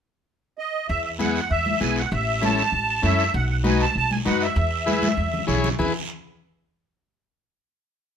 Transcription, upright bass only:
0.89 1.38 E2 medium
1.51 1.75 E2 medium
1.81 2.05 B1 medium
2.12 2.61 A1 loud
2.72 2.97 A1 medium
3.03 3.28 F#2 medium
3.34 3.83 B1 loud
3.96 4.20 B1 medium
4.26 4.50 F#2 medium
4.56 5.05 E2 loud
5.17 5.42 E2 medium
5.48 5.73 B1 medium
5.79 5.93 E2 medium

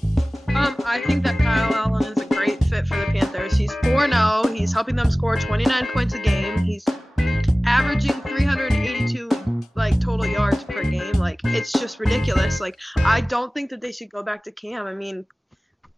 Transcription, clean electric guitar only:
0.48 0.68 D4 medium
0.48 0.69 G#4 medium
0.48 0.69 C5 medium
0.94 1.15 D4 medium
0.94 1.14 G#4 medium
0.94 1.14 C5 medium
1.25 1.37 D4 medium
1.25 1.37 G#4 medium
1.25 1.36 C5 medium
1.39 1.52 D4 medium
1.39 1.53 G#4 medium
1.39 1.53 D5 medium
1.55 1.75 D4 medium
1.55 1.75 G#4 medium
1.55 1.74 C5 medium
2.30 2.47 D4 medium
2.30 2.48 G#4 medium
2.30 2.48 C5 medium
2.91 3.08 D#4 medium
2.91 3.08 G#4 medium
2.91 3.08 D5 loud
3.38 3.53 D#4 medium
3.38 3.53 G#4 medium
3.38 3.53 C5 medium
3.68 3.81 D#4 soft
3.68 3.80 G#4 medium
3.68 3.80 D5 medium
3.83 3.96 D#4 medium
3.83 3.96 G#4 medium
3.83 3.96 D5 medium
3.99 4.19 D#4 medium
3.99 4.18 G#4 medium
3.99 4.18 C5 medium
5.35 5.51 D#4 medium
5.35 5.52 G#4 medium
5.35 5.52 C5 medium
5.82 5.97 D#4 medium
5.82 5.97 G#4 medium
5.82 5.96 C5 medium
6.12 6.24 D#4 soft
6.12 6.24 G#4 medium
6.12 6.23 C5 medium
6.26 6.39 D#4 medium
6.26 6.39 G#4 medium
6.26 6.40 D5 medium
6.42 6.58 D#4 medium
6.42 6.57 G#4 medium
6.42 6.57 C5 medium
7.18 7.38 D#4 medium
7.18 7.39 G#4 medium
7.18 7.39 C5 medium
7.79 7.95 D4 medium
7.79 7.95 G#4 medium
7.79 7.96 D5 loud
8.25 8.41 D4 medium
8.25 8.40 G#4 medium
8.25 8.40 C5 medium
8.56 8.68 D4 medium
8.56 8.68 G#4 medium
8.56 8.67 D5 medium
8.70 8.83 D4 medium
8.70 8.83 G#4 medium
8.70 8.84 D5 medium
8.86 9.06 D4 medium
8.86 9.06 G#4 medium
8.86 9.05 C5 medium
10.21 10.38 D4 medium
10.21 10.39 G#4 medium
10.21 10.39 C5 medium
10.69 10.89 D4 medium
10.69 10.89 G#4 medium
10.69 10.88 C5 medium
10.99 11.11 D4 medium
10.99 11.11 G#4 medium
10.99 11.11 C5 medium
11.44 11.61 D4 medium
11.44 11.61 G#4 medium
11.44 11.62 C5 medium
12.05 12.22 D4 medium
12.05 12.22 G#4 medium
12.05 12.23 C5 loud
12.35 12.54 D#4 medium
12.35 12.55 G#4 medium
12.35 12.55 C5 medium
12.96 13.15 D#4 medium
12.96 13.16 G#4 medium
12.96 13.16 C5 medium

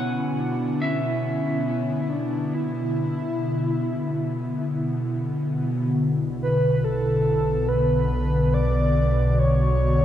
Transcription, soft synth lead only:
0.00 0.40 C#4 medium
0.39 0.84 D4 medium
0.83 2.02 C#4 loud
2.01 2.11 E4 medium
2.10 2.55 D4 medium
2.54 5.11 E4 loud
6.42 6.86 B4 medium
6.84 7.70 A4 medium
7.68 8.55 B4 loud
8.54 9.31 D5 loud
9.31 9.40 D5 medium
9.39 10.05 C#5 loud

